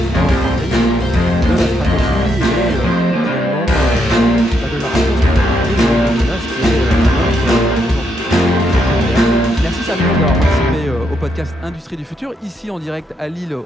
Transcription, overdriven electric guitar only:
0.14 0.27 F2 loud
0.27 0.55 C2 loud
0.56 0.68 C2 medium
0.71 0.99 A#2 loud
0.99 1.11 C2 medium
1.14 1.42 F2 loud
1.42 1.56 D#2 medium
1.57 1.79 C2 medium
1.86 1.98 F2 medium
1.99 2.26 C2 medium
2.27 2.38 C2 medium
2.40 2.69 A#2 loud
2.70 2.81 C2 medium
2.84 3.11 F2 medium
3.12 3.25 D#2 medium
3.25 3.67 G2 loud
3.67 3.94 C2 loud
3.95 4.07 C2 medium
4.10 4.38 A#2 loud
4.95 5.18 C2 medium
5.24 5.36 D#2 loud
5.36 5.63 C2 loud
5.64 5.76 C2 medium
5.79 6.07 A#2 loud
6.63 6.86 C2 medium
6.90 7.04 D#2 medium
7.05 7.32 C2 loud
7.33 7.44 C2 medium
7.47 7.75 A#2 loud
8.31 8.72 F2 loud
8.73 9.00 C2 loud
9.01 9.13 C2 medium
9.15 9.43 A#2 loud
10.00 10.42 F2 loud
10.42 10.65 C2 loud
10.42 10.65 G2 medium
10.42 10.65 C3 medium
10.42 10.65 G3 loud
10.42 10.66 E4 loud

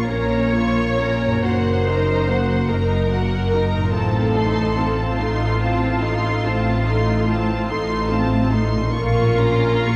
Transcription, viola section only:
0.09 0.56 C#4 soft
0.09 0.56 A#4 soft
0.55 0.96 A#3 soft
0.55 0.97 F4 soft
1.00 1.43 C#4 soft
1.00 1.43 A#4 soft
1.44 1.84 A#3 soft
1.44 1.83 F#4 soft
1.86 2.28 D#4 soft
1.86 2.28 A#4 soft
2.29 2.69 A#3 soft
2.29 2.70 F#4 soft
2.69 3.11 D#4 soft
2.69 3.10 A#4 soft
3.11 3.50 A#3 soft
3.11 3.50 F#4 soft
3.52 3.94 D#4 soft
3.52 3.94 A#4 soft
3.93 4.32 C4 soft
3.93 4.32 F4 soft
4.35 4.77 D#4 soft
4.35 4.77 A4 soft
4.77 5.19 C4 soft
4.77 5.19 F4 soft
5.19 5.61 D#4 soft
5.19 5.61 A4 soft
5.60 6.00 C4 soft
5.60 6.00 F4 soft
6.02 6.45 D#4 soft
6.02 6.45 A4 soft
6.45 6.87 C4 soft
6.45 6.87 F4 soft
6.85 7.27 D#4 soft
6.85 7.28 A4 soft
7.27 7.66 C4 soft
7.27 7.66 F4 soft
7.68 8.10 D#4 soft
7.68 8.10 A4 soft
8.09 8.51 C4 soft
8.09 8.51 F4 soft
8.51 8.94 D#4 soft
8.51 8.94 A4 soft
8.93 9.35 A#3 soft
8.93 9.35 F4 soft
9.37 9.86 C#4 soft
9.37 9.86 A#4 soft
9.86 9.96 A#3 soft
9.86 9.96 F4 soft

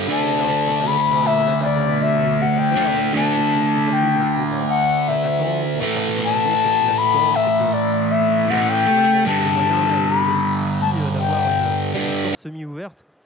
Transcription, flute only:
0.12 0.89 A5 medium
0.87 1.28 B5 loud
1.27 1.63 E5 loud
1.64 2.04 D5 loud
2.03 2.43 E5 medium
2.42 2.60 F#5 medium
2.58 3.15 G5 loud
3.16 3.94 A5 loud
3.93 4.41 G5 medium
4.69 5.10 F#5 medium
5.08 5.83 E5 medium
6.25 7.00 A5 loud
6.98 7.37 B5 loud
7.36 7.75 E5 loud
7.73 8.13 D5 loud
8.12 8.52 E5 medium
8.51 8.71 F#5 medium
8.69 9.27 G5 loud
9.27 10.06 A5 loud
10.04 10.53 B5 medium
10.82 10.90 A5 medium
11.20 11.91 G5 medium

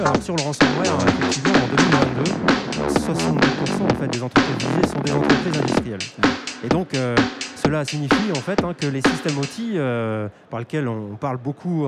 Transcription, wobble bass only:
0.61 0.83 F#1 loud
0.85 1.30 F#2 loud
1.55 1.91 E1 loud
2.02 2.37 E1 medium
2.40 2.71 E1 loud
2.72 3.08 D2 loud
3.10 3.31 E2 loud
3.33 3.41 E1 medium
3.43 3.78 G1 medium
3.80 4.11 E1 loud
4.37 4.58 E1 medium
4.60 5.05 E1 loud
5.07 5.42 D2 medium
5.45 5.76 E1 loud

